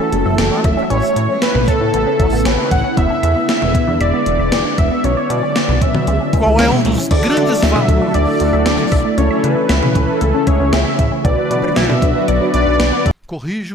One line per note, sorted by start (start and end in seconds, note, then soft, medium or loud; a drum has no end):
0.00 0.88 E3 medium
0.00 2.93 A3 medium
0.00 0.87 C#4 medium
0.00 0.87 F#4 medium
0.00 0.66 A4 loud
0.13 0.24 F#1 medium
0.13 closed hi-hat medium
0.26 0.37 F#1 loud
0.26 0.34 E5 medium
0.38 0.50 F#1 loud
0.38 snare loud
0.38 closed hi-hat medium
0.52 0.60 F#4 medium
0.64 0.76 F#1 loud
0.64 0.72 E5 medium
0.64 0.90 E5 loud
0.64 kick loud
0.64 closed hi-hat medium
0.77 0.85 C#4 medium
0.90 1.02 A1 loud
0.90 2.95 C#3 medium
0.90 2.95 B3 medium
0.90 0.98 C#4 medium
0.90 5.00 E4 medium
0.90 1.39 C#5 loud
0.90 closed hi-hat medium
1.03 1.11 E5 medium
1.16 1.28 A2 medium
1.16 closed hi-hat medium
1.29 1.37 C#4 medium
1.42 1.66 B4 loud
1.42 1.50 E5 medium
1.42 snare loud
1.42 closed hi-hat medium
1.55 1.67 A1 loud
1.55 1.63 B3 medium
1.55 mid tom medium
1.68 1.76 C#4 medium
1.68 2.47 A4 loud
1.68 kick medium
1.68 closed hi-hat medium
1.81 1.92 A2 medium
1.94 2.05 A1 medium
1.94 2.02 B3 medium
1.94 closed hi-hat medium
2.07 2.15 C#4 medium
2.20 2.31 A1 medium
2.20 2.28 E5 medium
2.20 kick medium
2.20 closed hi-hat medium
2.33 2.44 A1 loud
2.33 2.41 B3 medium
2.45 2.57 A1 loud
2.45 2.53 C#4 medium
2.45 2.71 B4 loud
2.45 snare loud
2.45 closed hi-hat medium
2.58 2.66 E5 medium
2.71 2.83 A1 loud
2.71 2.96 F#5 loud
2.71 kick loud
2.71 closed hi-hat medium
2.84 2.92 C#4 medium
2.97 3.09 E1 loud
2.97 5.02 D3 medium
2.97 5.02 G#3 medium
2.97 6.04 B3 medium
2.97 3.05 B3 medium
2.97 3.45 E5 loud
2.97 kick loud
2.97 closed hi-hat medium
3.10 3.18 D4 medium
3.23 3.35 E2 loud
3.23 3.31 E5 medium
3.23 closed hi-hat medium
3.36 3.44 B3 medium
3.49 3.97 E5 loud
3.49 snare loud
3.49 closed hi-hat medium
3.62 3.73 E1 loud
3.62 3.70 E5 medium
3.62 mid tom medium
3.75 3.83 B3 medium
3.75 kick medium
3.75 closed hi-hat medium
3.88 3.99 E2 loud
3.88 3.96 D4 medium
4.01 4.12 E1 loud
4.01 4.80 D5 loud
4.01 4.09 E5 loud
4.01 closed hi-hat medium
4.14 4.22 B3 medium
4.26 4.38 E1 loud
4.26 closed hi-hat medium
4.39 4.51 E1 loud
4.39 4.47 E5 medium
4.52 4.64 E1 loud
4.52 snare loud
4.52 closed hi-hat medium
4.65 4.73 D4 medium
4.78 4.90 E1 loud
4.78 4.86 E5 medium
4.78 5.06 E5 loud
4.78 kick loud
4.78 closed hi-hat medium
4.91 4.99 B3 medium
5.04 5.16 B1 loud
5.04 7.09 D3 medium
5.04 6.07 F#3 medium
5.04 5.12 C#4 loud
5.04 6.07 D4 medium
5.04 5.32 C#5 loud
5.04 closed hi-hat medium
5.17 5.25 D5 medium
5.30 5.41 B2 loud
5.30 5.83 D5 loud
5.30 closed hi-hat medium
5.43 5.51 C#4 medium
5.56 5.64 D5 medium
5.56 snare loud
5.56 closed hi-hat medium
5.69 5.80 B1 loud
5.69 5.77 B3 medium
5.69 mid tom medium
5.81 5.90 C#4 medium
5.81 6.59 E5 loud
5.81 kick medium
5.81 closed hi-hat medium
5.95 6.06 B2 loud
5.95 mid tom medium
6.07 6.19 C#2 loud
6.07 7.10 E3 medium
6.07 7.10 G#3 medium
6.07 6.16 G#3 medium
6.07 7.10 E4 medium
6.07 closed hi-hat medium
6.21 6.29 C#4 medium
6.33 6.45 C#2 loud
6.33 6.42 E5 medium
6.33 kick medium
6.33 closed hi-hat medium
6.46 6.58 C#2 medium
6.46 6.54 G#3 medium
6.59 6.71 C#2 loud
6.59 6.67 C#4 medium
6.59 snare loud
6.59 closed hi-hat medium
6.72 6.80 E5 medium
6.72 mid tom medium
6.85 6.97 C#2 loud
6.85 closed hi-hat medium
6.98 7.06 C#4 medium
7.11 7.23 D2 loud
7.11 9.16 D3 medium
7.11 9.16 F#3 medium
7.11 11.21 A3 medium
7.11 7.19 A3 loud
7.11 7.58 D4 medium
7.11 11.21 E4 medium
7.11 7.58 F#4 medium
7.11 7.58 A4 medium
7.11 7.64 D5 medium
7.11 kick loud
7.11 closed hi-hat medium
7.11 crash medium
7.24 7.32 D4 medium
7.37 7.49 D3 loud
7.37 7.45 E5 medium
7.37 closed hi-hat medium
7.50 7.58 A3 medium
7.62 7.74 D2 loud
7.62 8.14 E5 medium
7.62 snare loud
7.62 closed hi-hat medium
7.76 7.87 D3 loud
7.76 7.84 E5 medium
7.76 mid tom medium
7.88 8.00 D2 loud
7.88 7.97 A3 medium
7.88 8.12 D4 medium
7.88 8.12 F#4 medium
7.88 8.12 A4 medium
7.88 kick medium
7.88 closed hi-hat medium
8.02 8.10 D4 medium
8.14 8.26 D2 loud
8.14 8.39 D5 medium
8.14 8.22 E5 loud
8.14 closed hi-hat medium
8.27 8.35 A3 medium
8.27 8.82 D4 medium
8.27 8.82 F#4 medium
8.27 8.82 A4 medium
8.40 8.52 D2 loud
8.40 9.19 D5 loud
8.40 closed hi-hat medium
8.53 8.65 D2 loud
8.53 8.61 E5 medium
8.66 8.78 D2 loud
8.66 snare loud
8.66 closed hi-hat medium
8.79 8.87 D4 medium
8.92 9.04 B1 loud
8.92 9.00 E5 medium
8.92 kick loud
8.92 closed hi-hat medium
9.05 9.13 A3 medium
9.17 9.30 C#2 loud
9.17 11.23 C#3 medium
9.17 11.23 E3 medium
9.17 9.26 C#4 loud
9.17 9.65 C#4 medium
9.17 9.65 E4 medium
9.17 9.65 A4 medium
9.17 9.45 C#5 medium
9.17 closed hi-hat medium
9.31 9.39 E5 medium
9.44 9.55 C#3 loud
9.44 10.22 B4 loud
9.44 closed hi-hat medium
9.57 9.65 C#4 medium
9.69 9.81 C#2 loud
9.69 9.78 E5 medium
9.69 snare loud
9.69 closed hi-hat medium
9.83 9.94 C#3 medium
9.83 9.91 A3 medium
9.83 mid tom medium
9.95 10.07 C#2 loud
9.95 10.03 C#4 medium
9.95 10.19 C#4 medium
9.95 10.19 E4 medium
9.95 10.19 A4 medium
9.95 kick medium
9.95 closed hi-hat medium
10.21 10.33 C#2 loud
10.21 10.29 A3 medium
10.21 10.48 A4 medium
10.21 closed hi-hat medium
10.34 10.42 C#4 medium
10.34 10.89 C#4 medium
10.34 10.89 E4 medium
10.34 10.89 G#4 medium
10.47 10.59 C#2 loud
10.47 10.74 C#5 medium
10.47 10.55 E5 medium
10.47 kick medium
10.47 closed hi-hat medium
10.60 10.72 C#2 loud
10.60 10.68 A3 medium
10.73 10.85 C#2 loud
10.73 10.81 C#4 medium
10.73 11.12 E5 loud
10.73 snare loud
10.73 closed hi-hat medium
10.86 10.94 E5 medium
10.99 11.10 A1 loud
10.99 kick loud
10.99 closed hi-hat medium
11.12 11.20 C#4 medium
11.24 11.36 B1 loud
11.24 13.04 D3 medium
11.24 13.04 F#3 medium
11.24 11.33 F#3 medium
11.24 13.04 B3 medium
11.24 11.72 D4 medium
11.24 13.04 F#4 medium
11.24 11.72 F#4 medium
11.24 11.72 B4 medium
11.24 11.78 D5 loud
11.24 kick loud
11.24 closed hi-hat medium
11.38 11.46 B3 medium
11.51 11.62 B2 loud
11.51 11.59 D5 medium
11.51 closed hi-hat medium
11.64 11.72 F#3 medium
11.76 11.88 B1 loud
11.76 12.29 E5 loud
11.76 snare loud
11.76 closed hi-hat medium
11.89 12.01 B2 loud
11.89 11.97 D5 medium
11.89 mid tom medium
12.02 12.14 B1 loud
12.02 12.10 F#3 medium
12.02 12.26 D4 medium
12.02 12.26 F#4 medium
12.02 12.26 B4 medium
12.02 kick medium
12.02 closed hi-hat medium
12.15 12.23 B3 medium
12.28 12.40 B1 loud
12.28 12.53 D5 loud
12.28 12.36 D5 loud
12.28 closed hi-hat medium
12.41 12.49 F#3 medium
12.41 12.96 D4 medium
12.41 12.96 F#4 medium
12.41 12.96 B4 medium
12.54 12.66 B1 loud
12.54 13.11 D5 loud
12.54 closed hi-hat medium
12.67 12.79 B1 loud
12.67 12.75 D5 medium
12.80 12.91 B1 loud
12.80 snare loud
12.80 closed hi-hat medium
12.93 13.01 B3 medium
13.06 13.11 A1 loud
13.06 13.11 C#3 medium
13.06 13.11 E3 medium
13.06 13.11 A3 medium
13.06 13.11 C#4 medium
13.06 13.11 E4 medium
13.06 13.11 A4 medium
13.06 13.11 E5 medium
13.06 kick loud
13.06 closed hi-hat medium